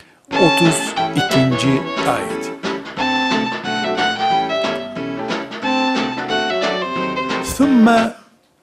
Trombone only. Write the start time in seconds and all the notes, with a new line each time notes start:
0.30 C#4
0.97 A3
1.17 G3
1.29 G3
1.49 E3
1.84 E3
2.99 C4
3.64 A3
3.84 F#3
3.97 A3
4.18 A3
4.50 G3
5.63 C4
6.29 A3
6.50 F#3
6.63 F#3
6.84 C3
7.18 C3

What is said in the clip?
32. ayet. Thumma